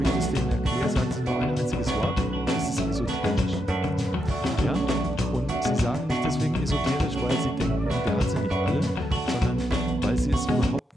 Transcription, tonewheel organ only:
0.00 0.16 D3 medium
0.00 0.16 C#4 medium
0.00 0.06 F4 medium
0.06 0.34 A3 medium
0.06 0.35 F#4 medium
0.37 0.64 A3 medium
0.37 0.66 F#4 medium
0.67 0.95 F#4 medium
0.67 0.96 A4 medium
0.97 1.25 F#4 medium
0.97 1.26 A4 medium
1.28 1.55 D4 medium
1.28 1.57 B4 medium
1.58 1.85 D4 medium
1.58 1.87 B4 medium
1.84 1.88 A#4 medium
1.89 2.46 B4 medium
2.17 3.03 D3 medium
2.17 3.03 A3 medium
2.17 3.04 C#4 medium
2.80 2.93 E5 medium
2.96 3.08 D5 medium
3.05 3.09 A#4 medium
3.10 3.96 B4 medium
3.38 3.65 D3 soft
3.38 3.65 A3 soft
3.38 3.65 C#4 soft
4.00 4.14 B4 medium
4.16 4.44 A4 medium
4.46 4.58 E4 medium
4.57 4.99 D3 medium
4.57 4.99 A3 medium
4.57 4.99 C#4 medium
4.57 6.36 D4 loud
6.99 7.86 D3 medium
6.99 7.87 A3 medium
6.99 7.87 C#4 medium
7.62 7.76 E5 medium
7.77 7.90 D5 medium
7.86 7.90 A#4 medium
7.91 8.79 B4 loud
8.83 8.97 B4 medium
8.98 9.27 A4 medium
9.29 9.42 E4 medium
9.43 10.79 B3 loud
10.32 10.79 D3 medium
10.32 10.79 A3 medium
10.32 10.79 C#4 medium

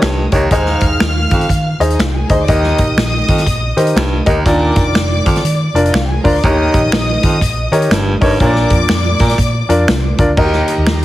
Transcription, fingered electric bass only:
0.02 0.26 C2 medium
0.32 0.47 C#2 medium
0.51 0.75 D#2 loud
0.81 0.96 D#2 medium
1.00 1.24 D#2 medium
1.31 1.46 D#3 medium
1.49 1.73 D#3 loud
1.79 1.95 D#2 medium
1.99 2.23 C2 loud
2.30 2.45 D2 medium
2.48 2.72 D#2 loud
2.79 2.94 A#1 medium
2.97 3.21 A#1 loud
3.29 3.44 D#3 loud
3.46 3.70 A#1 medium
3.77 3.92 D#3 medium
3.95 4.20 C2 medium
4.27 4.42 D2 medium
4.46 4.70 D#2 medium
4.76 4.91 F1 medium
4.95 5.19 F1 loud
5.26 5.41 D#3 loud
5.44 5.68 D#3 medium
5.74 5.89 F1 medium
5.93 6.17 C2 medium
6.25 6.40 D2 medium
6.44 6.67 D#2 medium
6.74 6.89 A#1 medium
6.93 7.16 A#1 loud
7.24 7.38 D#3 loud
7.41 7.65 A#1 medium
7.71 7.87 D#3 loud
7.90 8.14 G1 medium
8.22 8.36 G#1 medium
8.40 8.64 A#1 loud
8.70 8.85 F2 medium
8.89 9.13 F2 medium
9.20 9.35 A#2 loud
9.38 9.62 A#2 loud
9.69 9.84 F2 medium
9.88 10.12 C2 medium
10.19 10.34 D2 medium
10.37 10.61 D#2 loud
10.78 11.05 D#2 medium

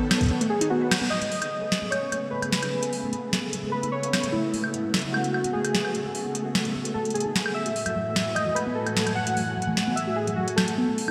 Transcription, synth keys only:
0.00 0.66 A4 medium
0.50 0.71 G#4 loud
0.70 1.12 F#4 medium
1.10 1.94 D#5 loud
1.90 2.33 C#5 medium
2.31 2.40 B4 medium
2.51 3.28 B4 medium
3.72 3.93 B4 loud
3.92 4.34 C#5 loud
4.32 5.16 E4 medium
5.13 5.55 F#4 medium
5.53 5.72 G#4 medium
5.73 6.50 G#4 medium
6.94 7.03 A4 medium
7.14 7.56 G#4 medium
7.54 8.38 E5 loud
8.35 8.56 D#5 loud
8.55 8.76 B4 medium
8.75 9.17 A4 medium
9.15 9.99 F#5 loud
9.96 10.17 E5 loud
10.16 10.25 G#4 medium
10.36 10.58 F#4 medium
10.56 11.11 A4 medium

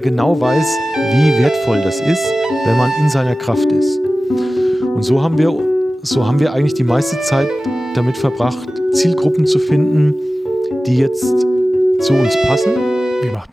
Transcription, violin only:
0.45 0.96 A5 medium
0.95 1.47 G5 medium
1.46 1.97 E5 medium
1.98 2.46 E5 medium
2.44 2.51 B5 medium
2.49 3.27 A5 medium
6.88 6.98 B4 medium
6.99 7.13 C#5 medium
7.12 7.51 D5 medium
7.50 7.62 B4 medium
7.62 8.36 A4 medium
12.00 12.14 C#5 medium
12.12 12.26 D5 medium
12.24 12.63 E5 loud
12.63 12.78 C#5 medium
12.76 13.35 B4 medium

